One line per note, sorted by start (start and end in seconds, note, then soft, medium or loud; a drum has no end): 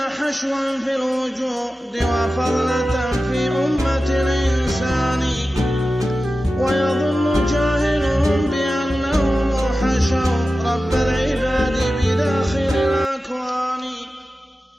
0.23 closed hi-hat soft
0.67 closed hi-hat soft
1.12 closed hi-hat soft
1.56 closed hi-hat soft
1.97 2.89 E2 medium
1.97 2.87 E3 soft
1.97 2.29 B3 soft
1.97 3.73 E4 soft
1.97 3.74 B4 soft
1.97 kick medium
1.97 cross-stick medium
1.97 closed hi-hat soft
2.01 2.30 D4 medium
2.01 2.42 G4 medium
2.01 2.30 G4 soft
2.01 3.75 D5 soft
2.01 3.76 F#5 medium
2.23 closed hi-hat soft
2.45 2.89 B3 medium
2.45 2.89 D4 medium
2.45 2.89 G4 medium
2.45 2.67 A4 loud
2.45 cross-stick medium
2.45 closed hi-hat soft
2.67 3.14 B4 medium
2.67 closed hi-hat soft
2.89 3.10 B1 medium
2.89 3.76 B2 soft
2.89 kick medium
2.89 closed hi-hat soft
3.11 3.74 B1 medium
3.11 3.75 B3 soft
3.11 3.75 D4 medium
3.11 3.36 G4 medium
3.11 cross-stick medium
3.11 closed hi-hat soft
3.34 3.78 F#4 loud
3.34 closed hi-hat soft
3.56 closed hi-hat soft
3.75 4.69 C#2 medium
3.75 4.65 C#3 medium
3.75 4.64 B3 soft
3.75 4.64 E4 soft
3.75 3.99 E4 medium
3.75 4.65 B4 soft
3.75 kick medium
3.75 cross-stick medium
3.75 closed hi-hat soft
3.79 4.64 E4 medium
3.79 4.66 C#5 soft
3.79 4.67 E5 medium
4.01 4.48 F#4 medium
4.01 closed hi-hat soft
4.22 closed hi-hat soft
4.45 4.92 G4 medium
4.45 kick medium
4.45 closed hi-hat soft
4.64 4.88 F#2 medium
4.64 5.54 F#3 medium
4.64 5.52 A#3 medium
4.64 5.53 E4 medium
4.64 5.53 G4 medium
4.64 5.54 A#4 soft
4.64 5.55 C#5 soft
4.64 kick medium
4.64 cross-stick medium
4.64 closed hi-hat soft
4.68 5.53 G4 medium
4.68 5.56 E5 medium
4.89 5.52 C#2 medium
4.89 5.34 E4 medium
4.89 closed hi-hat soft
5.12 closed hi-hat soft
5.34 kick medium
5.34 closed hi-hat soft
5.53 6.46 B1 loud
5.53 6.43 B2 soft
5.53 5.85 D4 medium
5.53 7.29 F#4 soft
5.53 7.30 A4 soft
5.53 kick medium
5.53 cross-stick medium
5.53 closed hi-hat soft
5.57 5.85 A3 soft
5.57 5.85 F#4 medium
5.57 6.04 F#4 medium
5.57 7.31 B4 soft
5.57 7.32 D5 medium
5.78 closed hi-hat soft
6.00 6.64 A3 medium
6.00 6.65 D4 medium
6.00 6.65 F#4 medium
6.00 6.26 A4 loud
6.00 cross-stick medium
6.00 closed hi-hat soft
6.23 6.45 G4 medium
6.23 closed hi-hat soft
6.44 6.66 F#2 medium
6.44 7.32 F#2 medium
6.44 7.14 F#4 medium
6.44 kick medium
6.44 closed hi-hat soft
6.67 7.30 F#2 medium
6.67 7.31 A3 medium
6.67 7.31 D4 medium
6.67 7.31 F#4 medium
6.67 cross-stick medium
6.67 closed hi-hat soft
6.89 closed hi-hat soft
7.12 7.83 F4 loud
7.12 closed hi-hat soft
7.31 8.23 A#1 loud
7.31 8.21 A#2 medium
7.31 7.94 G#3 soft
7.31 7.94 D4 soft
7.31 8.85 G4 soft
7.31 7.94 G4 medium
7.31 kick medium
7.31 cross-stick medium
7.31 closed hi-hat soft
7.35 8.87 C5 soft
7.35 8.88 D5 medium
7.57 closed hi-hat soft
7.79 8.24 G4 medium
7.79 closed hi-hat soft
8.01 kick medium
8.01 closed hi-hat soft
8.23 8.44 F2 medium
8.23 9.11 F2 medium
8.23 9.09 G#3 medium
8.23 9.10 D4 medium
8.23 9.10 G4 medium
8.23 8.50 G#4 medium
8.23 kick medium
8.23 cross-stick medium
8.23 closed hi-hat soft
8.46 9.09 F2 medium
8.46 8.91 F4 medium
8.46 closed hi-hat soft
8.68 closed hi-hat soft
8.89 9.08 G4 soft
8.89 9.12 G#4 soft
8.89 9.12 C5 soft
8.89 9.13 F5 soft
8.89 kick medium
8.89 closed hi-hat soft
9.09 10.01 A1 loud
9.09 9.99 A2 soft
9.09 9.76 G3 soft
9.09 9.76 C4 medium
9.09 10.85 G4 medium
9.09 10.86 B4 soft
9.09 kick medium
9.09 cross-stick medium
9.09 closed hi-hat soft
9.13 9.76 E4 medium
9.13 9.56 G4 medium
9.13 10.87 C5 soft
9.13 10.88 E5 medium
9.35 closed hi-hat soft
9.57 9.85 B4 medium
9.57 cross-stick medium
9.57 closed hi-hat soft
9.80 10.20 G3 medium
9.80 10.21 C4 medium
9.80 10.21 E4 medium
9.80 10.06 A4 medium
9.80 closed hi-hat soft
10.01 10.22 E2 medium
10.01 10.89 E3 medium
10.01 10.71 G4 medium
10.01 kick medium
10.01 closed hi-hat soft
10.24 10.86 E2 medium
10.24 10.87 G3 medium
10.24 10.87 C4 medium
10.24 10.88 E4 medium
10.24 cross-stick medium
10.24 closed hi-hat soft
10.46 closed hi-hat soft
10.68 11.39 A4 medium
10.68 closed hi-hat soft
10.87 11.80 F#1 medium
10.87 11.78 F#3 medium
10.87 11.76 F#4 medium
10.87 11.77 A4 soft
10.87 kick medium
10.87 cross-stick medium
10.87 closed hi-hat soft
10.92 11.35 C4 soft
10.92 11.35 E4 medium
10.92 11.36 A4 medium
10.92 11.78 C5 soft
10.92 11.79 E5 medium
11.14 closed hi-hat soft
11.35 11.84 C5 loud
11.35 closed hi-hat soft
11.57 12.21 A3 medium
11.57 12.21 D#4 medium
11.57 12.21 G4 medium
11.57 kick medium
11.57 closed hi-hat soft
11.77 12.00 B1 medium
11.77 12.67 B2 medium
11.77 12.65 G4 medium
11.77 12.66 A4 soft
11.77 kick medium
11.77 cross-stick medium
11.77 closed hi-hat soft
11.81 12.03 B4 medium
11.81 12.67 D#5 soft
11.81 12.68 F#5 medium
12.02 12.65 F#2 medium
12.02 12.45 A4 medium
12.02 closed hi-hat soft
12.24 12.65 A3 medium
12.24 12.66 D#4 medium
12.24 12.66 G4 medium
12.24 closed hi-hat soft
12.46 kick medium
12.46 closed hi-hat soft
12.67 13.05 E2 loud
12.67 13.05 E3 medium
12.67 13.05 B3 medium
12.67 13.05 D4 medium
12.67 13.05 G4 soft
12.67 13.05 B4 medium
12.67 kick medium
12.67 cross-stick medium
12.67 closed hi-hat soft
12.71 13.05 G4 medium
12.71 13.05 G4 loud
12.71 13.05 D5 soft
12.71 13.05 F#5 soft
12.90 closed hi-hat soft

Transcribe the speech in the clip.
حشوا في الوجود وفضلة في أمة الإنسان. ويظن جاهلهم بأنهم حشوا رب العباد بداخل الأكوان.